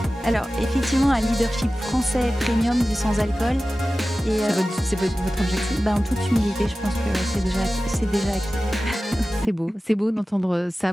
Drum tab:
CC |--------------------------------|--------------------------------|--------------------------------|--------------------------------|
HH |x---x---x-x-x---x---x---x-xxx---|x---x---x-x-x---x---x---x-xxx---|x---x---x-x-x---x---x---x-xxx---|x---x---x-x-x---x---x---x-xxx---|
SD |----------------o---------------|----------------o---------------|----------------o---------------|----------------o---------------|
BD |o-----o-------------o-----------|o-----o-------------o---o-------|o-----o-------------o-----------|o-----o-------------o---o-------|

CC |x-------------------------------|--------------------------------|
HH |x---x---x-x-x---x---x---x-x-o---|x---x---x-x-x---x---x---x-x-o---|
SD |----------------o---------------|----------------o---------------|
BD |o-----o-------------o-----------|o-----o-----------------o-------|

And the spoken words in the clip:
Alors, effectivement, un leadership français premium du sans-alcool. Et C'est votre, objectif? bah, en toute humilité, je pense que c'est déjà, c'est déjà acquis. C'est beau, c'est beau d'entendre ça.